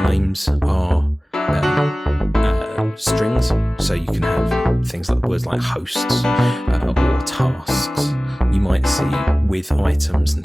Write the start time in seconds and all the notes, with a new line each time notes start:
0.04 D2
0.47 D2
0.62 D2
0.91 D2
1.33 F#3 D4 E4
1.48 D2
1.62 F#3 D4 F#4
1.77 D3
2.06 D2
2.20 G#1
2.34 A1 A3 C4 E4
2.78 A2
3.07 A1 A3 C4 E4
3.36 B1
3.50 A1
3.79 G1
4.08 A1
4.22 A3 C4 E4
4.37 A#1
4.51 A3 C4 G4
4.65 B1
5.09 B1
5.23 B1
5.52 B1
5.95 G3 B3 D4
6.10 B1
6.24 G3 B3 D4
6.38 B2
6.67 B1
6.82 B1
6.96 C2 E3 C4 D4
7.40 C3
7.68 C2 E3 C4 D4
7.97 D2
8.12 C2
8.41 B1
8.70 C2
8.84 E3 C4 D4
8.98 C#2
9.12 E3 C4 E4
9.27 D2
9.70 D2
9.85 D2
10.14 D2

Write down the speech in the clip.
names are um, uh, strings. So you can have things like words like hosts uh, or tasks. You might see with items and